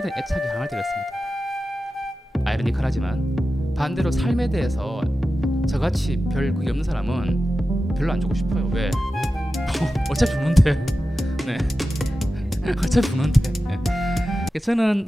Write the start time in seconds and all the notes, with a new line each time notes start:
0.09 G5
0.29 D5
0.71 F5
1.12 G5
1.94 G5
2.35 C2 C3
2.56 C3
2.66 C2
2.76 D#3
2.97 C4
3.17 C3
3.38 C2 C3
3.58 D2 D#3
3.69 C2
3.79 C4
3.99 C2 C3
4.20 C3
4.30 C2
4.41 D#3
4.61 C2 C4
4.82 C3
5.02 C2 C3
5.23 C2 D#3
5.43 C2 C4
5.64 G1 G2
5.84 D2 G2
5.95 G1
6.04 F3
6.25 B3
6.46 G2
6.66 G1 G2
6.87 F3
7.08 G2 B3
7.18 G1
7.28 F1 F3
7.49 F3
7.59 F1
7.69 G3
7.80 F2
7.90 F1 C4
8.11 F3
8.31 F1 F3
8.51 F1 G3
8.72 D#1 C4
8.92 C2 C3 C6, kick, closed hi-hat
9.13 C3 G#5
9.23 C2, kick, closed hi-hat
9.33 D#3 G5
9.54 C4 F5, closed hi-hat
9.75 C3 D#5, snare, clap
9.95 C2 C3 G5, kick
10.06 closed hi-hat
10.16 D2 D#3 D5, closed hi-hat
10.26 C2, closed hi-hat
10.37 C4
10.57 C2 C3, kick, closed hi-hat
10.77 C3
10.88 C2, kick, closed hi-hat
10.98 D#3
11.19 C2 C4, closed hi-hat
11.39 C3, snare
11.60 C2 C3, kick
11.70 closed hi-hat
11.80 C2 D#3, snare, clap
11.90 closed hi-hat
11.96 closed hi-hat
12.01 C2 C4, kick, cross-stick, closed hi-hat
12.06 closed hi-hat
12.21 G1 G2, kick, closed hi-hat
12.42 D2 G2
12.52 G1, kick, closed hi-hat
12.62 F3
12.83 B3, closed hi-hat
13.04 G2, snare, clap
13.24 G1 G2, kick
13.35 closed hi-hat
13.44 F3, closed hi-hat
13.55 closed hi-hat
13.65 G2 B3
13.75 G1
13.86 F1 F3 F5, kick, closed hi-hat
14.07 F3
14.17 F1, kick, closed hi-hat
14.26 G3 G5
14.37 F2